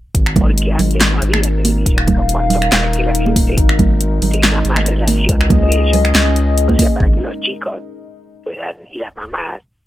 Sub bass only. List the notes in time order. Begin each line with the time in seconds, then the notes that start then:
0.15 G#1
0.79 G#1
1.22 G#1
1.86 D#1
2.72 D#1
3.58 G#1
4.22 G#1
4.65 G#1
5.29 C#2
6.15 C#2
7.00 G#1